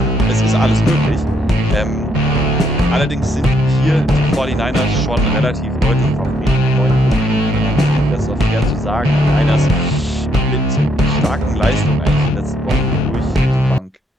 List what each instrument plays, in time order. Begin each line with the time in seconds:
Already playing: fingered electric bass C2, distorted electric guitar C3
0.20 fingered electric bass A1, distorted electric guitar A2, kick
0.62 floor tom
0.85 fingered electric bass D1, distorted electric guitar D2, snare
1.05 fingered electric bass D1, distorted electric guitar D2, floor tom
1.27 mid tom
1.49 fingered electric bass A1, distorted electric guitar A2, kick
1.70 fingered electric bass D1, distorted electric guitar D2, kick, floor tom
2.14 fingered electric bass D1, distorted electric guitar D2
2.35 floor tom
2.60 snare
2.79 fingered electric bass F1, distorted electric guitar F2, kick, floor tom
3.00 fingered electric bass D1, distorted electric guitar D2
3.22 mid tom
3.44 fingered electric bass C2, distorted electric guitar C3, kick, floor tom
3.86 fingered electric bass D1, distorted electric guitar D2
4.08 fingered electric bass D1, distorted electric guitar D2, kick, floor tom
4.29 fingered electric bass D1, distorted electric guitar D2, snare
4.52 floor tom
4.73 fingered electric bass G#1, distorted electric guitar G#2, snare
4.95 fingered electric bass D1, distorted electric guitar D2, floor tom
5.17 fingered electric bass D1, distorted electric guitar D2, kick, floor tom
5.38 fingered electric bass D1, distorted electric guitar D2
5.82 fingered electric bass C2, distorted electric guitar C3, kick, floor tom
6.04 fingered electric bass D1, distorted electric guitar D2, mid tom
6.25 floor tom
6.46 fingered electric bass C2, distorted electric guitar C3, kick
6.90 floor tom
7.12 fingered electric bass A1, distorted electric guitar A2, kick
7.54 floor tom
7.76 fingered electric bass D1, distorted electric guitar D2, snare
7.98 fingered electric bass D1, distorted electric guitar D2, floor tom
8.19 mid tom
8.40 fingered electric bass A1, distorted electric guitar A2, kick
8.62 fingered electric bass D1, distorted electric guitar D2, kick, floor tom
9.05 fingered electric bass D1, distorted electric guitar D2
9.27 floor tom
9.49 mid tom
9.69 fingered electric bass F1, distorted electric guitar F2, kick, floor tom
9.91 fingered electric bass D1, distorted electric guitar D2
10.33 fingered electric bass C2, distorted electric guitar C3, kick, floor tom
10.78 fingered electric bass D1, distorted electric guitar D2
10.99 fingered electric bass D1, distorted electric guitar D2, kick, floor tom
11.21 fingered electric bass D1, distorted electric guitar D2, snare
11.41 floor tom
11.63 fingered electric bass G#1, distorted electric guitar G#2, kick, mid tom
11.86 fingered electric bass D1, distorted electric guitar D2
12.07 fingered electric bass D1, distorted electric guitar D2, kick, floor tom
12.29 fingered electric bass D1, distorted electric guitar D2
12.70 fingered electric bass C2, distorted electric guitar C3, kick, floor tom
12.92 fingered electric bass D1, distorted electric guitar D2, mid tom
13.14 floor tom
13.36 fingered electric bass C2, distorted electric guitar C3, kick